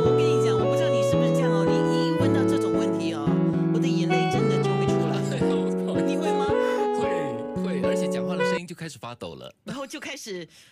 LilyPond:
<<
  \new Staff \with { instrumentName = "Alto saxophone" } { \time 4/4 \key a \major \tempo 4 = 112 a'4 cis''4. b'4. | a'4. r2 fis'8 | a'8 g'4 r2 gis'8 | b'8 gis'4 r2 b'8 | }
  \new Staff \with { instrumentName = "Nylon-string guitar" } { \time 4/4 \key a \major << { <a d' fis'>4 <a d' fis'>4 <b d' gis'>4 <b d' gis'>8 r8 | <fis cis' e'>8 r8 <fis cis' e'>8 r8 <fis cis' e'>8 <fis cis' e'>4. | <g b e'>4 <g b e'>4 <cis' e' ais'>4 <cis' e' ais'>4 | <d' a' cis''>8 r8 <d' a' cis''>4 r8 <d' a' cis''>4. | } \\ { b,2 e2 | a,2 e2 | cis2 fis2 | b2 fis2 | } >> }
>>